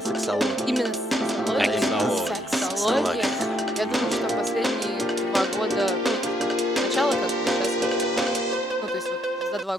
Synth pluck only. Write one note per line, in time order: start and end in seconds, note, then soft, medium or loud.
0.33 0.39 D5 medium
0.41 0.47 C5 medium
0.50 0.56 C5 medium
4.64 4.86 C5 medium
5.35 5.56 C5 medium
6.06 6.27 C5 medium
6.76 6.98 C5 medium
7.12 7.33 C5 medium
7.47 7.68 C5 medium
7.82 8.04 C5 loud
8.17 8.39 C5 medium
8.53 8.69 C5 loud
8.70 8.87 C5 loud
8.88 9.04 C5 loud
9.06 9.22 C5 loud
9.24 9.40 C5 loud
9.41 9.57 C5 loud
9.59 9.64 C5 loud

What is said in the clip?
сексологией. именно сексология. именно Сексология. Я думаю, что последние два года, ну, вот сначала как бы, и сейчас вот прям, ну, то есть вот за два